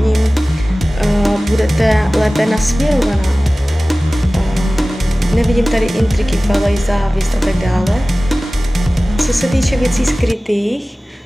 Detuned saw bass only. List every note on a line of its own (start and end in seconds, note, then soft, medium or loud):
0.00 0.52 C#2 loud
0.59 0.73 G#1 medium
0.81 1.29 D#1 loud
1.47 2.29 C#2 loud
2.57 3.06 D#1 loud
3.23 3.69 C#2 loud
3.68 4.14 D#2 medium
4.12 4.26 A#1 medium
4.34 4.82 F1 loud
5.00 5.82 D#1 loud
6.11 6.59 F1 loud
6.76 7.58 D#1 loud
7.65 7.78 A#1 medium
7.87 8.35 F1 loud
8.53 9.34 D#1 loud
9.63 10.12 F1 loud